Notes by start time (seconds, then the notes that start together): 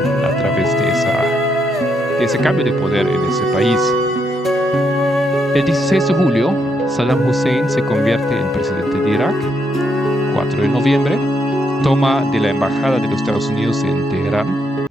Already playing: B2 G#3 E4
0.03 C#3 B3 C#5
0.34 E5
0.64 G#4
0.94 B3
1.22 G#4
1.80 B3 C#5
2.10 G#4
2.39 C#3 D#3 B3 F#4
2.71 G#4
2.97 F#4
3.28 B3 F#4
3.57 F#4 B4
4.16 B3
4.45 F#4 C#5
4.73 C#3 C#4 E4
4.77 G#3
5.33 G#4
5.62 C#4
5.91 G#4
6.51 C#4
6.80 B4
7.08 C#3 G#3 C#4 E4 B4
7.69 G#4
7.95 C#4 C#5
8.23 B4
8.57 G#4
8.82 G#4
8.87 C#4
9.14 F#4 G#4
9.42 C#3 G#4
9.74 C#4 F#4
10.05 G#4
10.63 C#4
10.93 G#4
11.22 C#4
11.52 F#4
11.80 C#3 A3 C#4
12.40 G#4
12.70 C#4
13.28 G#4
13.58 C#4
13.88 G#4
14.16 C#3 B3
14.48 C#4
14.78 G#4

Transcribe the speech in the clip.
a través de, de ese cambio de poder en ese país. El 16 de julio, Saddam Hussein se convierte en presidente de Irak. 4 de noviembre, toma de la embajada de los Estados Unidos en Teherán,